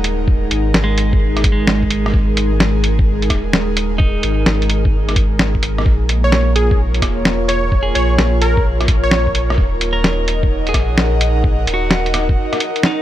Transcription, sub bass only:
Already playing: D#1
0.51 G#1
0.74 G#1
2.14 G#1
3.30 D#1
4.23 G#1
4.46 G#1
5.86 A#1
7.02 E1
7.95 A#1
8.19 A#1
9.58 D#1
10.74 A#1
11.67 D#1
11.90 D#1

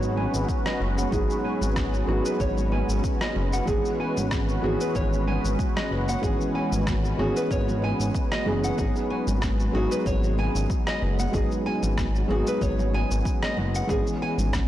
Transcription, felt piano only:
Already playing: F#3 G#3 B3 D#4 G#4
1.10 F#3 G#3 B3 D#4 G#4
2.06 F#3 G#3 B3 D#4 G#4
3.65 E3 G#3 B3 C#4
3.69 G#4
4.61 E3 G#3 B3 C#4 G#4
6.21 E3 G#3 B3 C#4
6.25 G#4
7.17 E3 G#3 B3 C#4
7.21 G#4
8.46 E3 G#3 B3 C#4 G#4
8.77 F#3 G#3 B3 D#4 G#4
9.72 F#3 G#3 B3 D#4
9.76 G#4
11.31 F#3 G#3 B3 D#4
11.35 G#4
12.28 F#3 G#3 B3 D#4 G#4
13.87 E3 G#3 B3 C#4 G#4

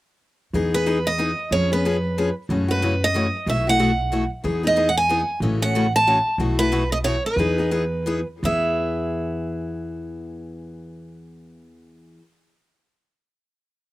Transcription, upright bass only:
0.53 E2
1.51 F2
2.49 F#2
3.46 B1
4.44 E2
5.40 A1
6.38 B1
7.36 E2
8.43 E2

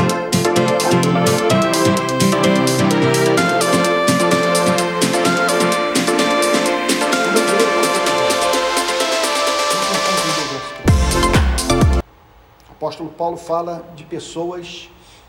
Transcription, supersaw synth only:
Already playing: F4 A4 C5
0.45 F4 A4 D5
0.80 F4 A4 C5
1.15 F4 A4 D5
1.50 E4 G4 C5
1.85 E4 G4 C5
2.32 E4 G4 D5
2.79 E4 G4 D5
2.91 E4 G4 A#4
3.26 E4 G4 D5
3.38 F4 A4 C5
3.73 F4 A4 C5
4.20 F4 A4 D5
4.31 F4 A4 C5
4.67 F4 A4 C5
5.13 F4 A4 D5
5.25 F4 A4 C5
5.60 F4 A4 C5
6.07 F4 A4 D5
6.19 F4 A4 C5
6.54 F4 A4 C5
7.01 F4 A4 D5
7.13 F4 A4 C5
7.48 F4 A4 C5
7.60 F4 A4 C5
7.95 F4 A4 C5
8.06 F4 A4 C5
8.42 F4 A4 C5
8.53 F4 A4 C5
8.88 F4 A4 C5
9.00 E4 A4 C5
9.24 E4 A4 C5
9.47 E4 A4 C5
9.70 E4 A4 C5
9.94 E4 A4 C5
10.17 E4 A4 C5
10.88 F4 A4 C5
11.23 F4 A4 C5
11.70 F4 A4 D5

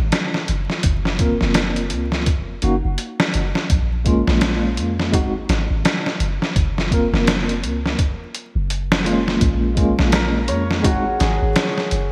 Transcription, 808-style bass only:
0.00 G#1
0.49 F#1
0.84 F#1
1.42 F#1
1.92 C#2
2.27 F#1
2.63 F#1
2.85 F#1
3.35 F#1
3.71 A#1
4.28 A#1
4.78 F2
5.14 G#1
5.49 G#1
5.70 G#1
6.20 F#1
6.56 F#1
7.13 F#1
7.63 C#2
8.55 F#1
9.42 A#1
9.99 A#1
10.49 F2
10.85 G#1
11.21 G#1
11.42 G#1
11.92 F#1

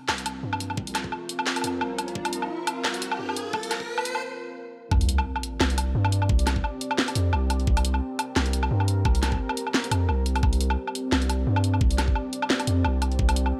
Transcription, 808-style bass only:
0.09 C2
0.43 G2
0.77 C2
1.64 F2
1.81 C2
2.15 C2
2.84 C2
3.19 G2
3.53 C2
4.92 C2
5.61 C2
5.95 G2
6.29 C2
7.16 F2
7.33 C2
7.67 C2
8.36 C2
8.71 G2
9.05 C2
9.91 F2
10.09 C2
10.43 C2
11.12 C2
11.47 G2
11.81 C2
12.67 F2
12.85 C2
13.19 C2

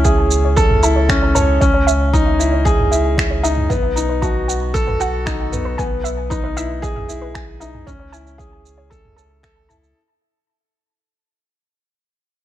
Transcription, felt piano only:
Already playing: C#4 E4
0.04 G#4
0.56 A4
0.83 E4
1.09 C#4
1.35 C#5
1.61 C#4
2.13 D#4
2.39 E4
2.65 G#4
2.91 E4
3.43 D#4
3.70 B3
3.96 D#4
4.22 F#4
4.74 A4
5.00 F#4
5.26 D#4
5.52 B3
5.78 B3
6.30 D#4
6.57 E4
6.82 G#4
7.09 E4
7.61 D#4
7.87 C#4
8.12 E4
8.38 G#4
8.91 A4
9.16 A4
9.43 A4
9.69 E4

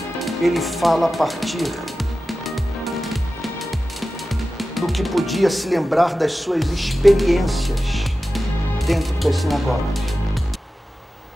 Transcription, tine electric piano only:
0.15 C4 D#4 F4 C5
0.44 C4 D#4 F4 A#4
0.56 C4 D#4 F4 G#4
2.00 A#3 D#4 G4 A#4
2.46 A#3 D#4 G4 D#5
2.75 A#3 D#4 G4 C5
2.86 A#3 D#4 G4 A#4
4.31 A#3 D#4 G4 A#4
4.76 A#3 D#4 G4 D#5
5.05 A#3 D#4 G4 C5
5.17 A#3 D#4 G4 A#4
6.62 C4 D#4 F4 G#4
7.07 C4 D#4 F4 C5
7.36 C4 D#4 F4 A#4
7.48 C4 D#4 F4 G#4
8.93 C4 D#4 F4 G#4
9.38 C4 D#4 F4 C5
9.67 C4 D#4 F4 A#4
9.79 C4 D#4 F4 G#4

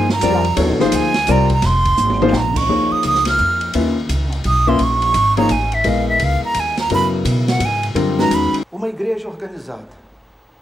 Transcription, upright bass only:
Already playing: G2
0.23 F2
0.57 D#2
0.69 A#1
0.82 G#1
0.93 D2
1.28 C2
1.63 F1
1.98 G#1
2.33 A#1
2.69 D#2
2.92 muted upright bass stroke
3.04 C#2
3.39 F2
3.75 D#2
4.09 C#2
4.45 B1
4.79 A#1
5.14 G#1
5.50 A1
5.85 A#1
6.20 C#2
6.43 muted upright bass stroke
6.55 D#2
6.91 F#2
7.25 B2
7.60 G#2
7.95 F#2
8.30 E2
8.54 muted upright bass stroke

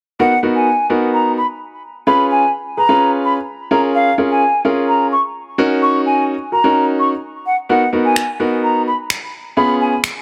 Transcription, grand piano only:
0.19 B3 D#4 F#4 A#4
0.43 B3 D#4 F#4 A#4
0.90 B3 D#4 F#4 A#4
2.07 C#4 F4 G#4 B4
2.77 G#4 B4
2.89 C#4 F4 G#4 B4
3.71 C#4 F4 G#4 A#4
4.18 C#4 F4 G#4 A#4
4.65 C#4 F4 G#4 A#4
5.58 C#4 D#4 F#4 A#4
6.52 F#4 A#4
6.64 C#4 D#4 F#4 A#4
7.69 B3 D#4 F#4 A#4
7.93 B3 D#4 F#4 A#4
8.40 B3 D#4 F#4 A#4
9.57 B3 C#4 F4 G#4

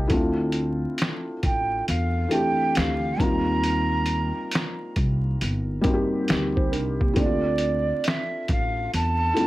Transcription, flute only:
1.45 G5
1.88 F5
2.32 G5
2.77 F5
3.21 A#5
7.18 D5
8.07 E5
8.51 F5
8.95 A5

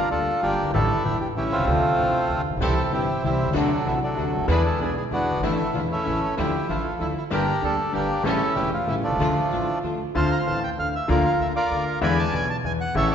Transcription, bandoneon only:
0.11 D4 F4 A4
0.43 A#3 D4 G4
0.74 D4 E4 A4
1.05 G4
1.21 G4
1.37 C#4 E4 G4
1.52 A3 C4 F4
2.62 C4 E4 A4
2.85 A4
2.93 C4 E4 G4
3.25 G3 C4 E4
3.57 F#3 A3 D4
3.87 E4
4.03 F#3 A3 D4
4.50 D4 G#4 B4
4.66 A4
4.81 G#4
4.97 G#4
5.13 B3 D4 F#4
5.44 A3 E4
5.74 F4
5.91 A3 C#4 E4
6.38 E4 G4
6.69 A3 F4
7.01 E4
7.18 E4
7.33 D4 G4 A#4
7.64 D4 A4
7.94 A#3 D4 G4
8.25 C#4 E4 A4
8.56 G4
8.73 F4
8.88 E4
9.04 F3 A3 D4
10.16 C5 F5 A5
10.32 A#5
10.47 A5
10.63 G5
10.79 F5
10.95 E5
11.10 F4 A#4 D5
11.25 F5
11.41 E5
11.56 F4 A#4 D5
12.03 D5 G#5 B5
12.19 A5
12.35 G#5
12.50 A5
12.66 G#5
12.81 F#5
12.96 A4 C#5 E5

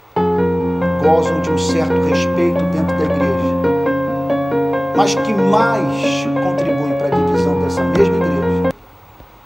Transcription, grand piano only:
0.16 F2
0.38 F2
0.60 F2
0.81 F2
1.03 F2
1.47 F2
1.69 C4
1.90 F2
2.13 F2
2.34 F2
2.56 F2
2.77 F2
3.20 F2
3.42 C4
3.65 C#3
3.86 C#3
4.08 C#3
4.30 C#3
4.51 C#3
4.95 C#3
5.17 C#4
5.38 C#3
5.60 C#3
5.82 C#3
6.04 C#3
6.25 C#3
6.69 C#3
6.90 C#5
7.12 F2
7.33 F2
7.56 F2
7.77 F2
7.99 F2
8.43 F2
8.64 C4

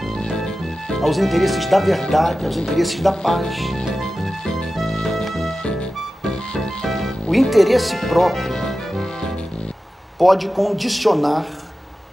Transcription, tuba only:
0.02 A1
0.60 E2
0.90 C2
1.20 C2
1.79 G2
2.09 E2
2.39 A1
2.98 E2
3.27 C2
3.57 C2
4.17 G2
4.46 E2
4.75 A1
5.35 E2
5.65 C2
6.24 C2
6.54 C2
6.84 C2
7.00 C2
7.14 A1
7.73 E2
8.02 B1
8.32 C2
8.91 G2
9.22 E2
9.51 A1

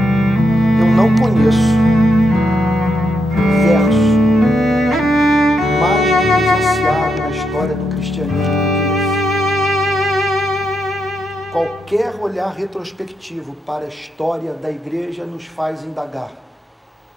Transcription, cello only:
Already playing: G3
0.36 A3
1.34 A3
2.31 F#3
3.33 G3
3.87 A3
4.42 B3
4.93 E4
4.99 D4
5.58 F#4
8.32 G4

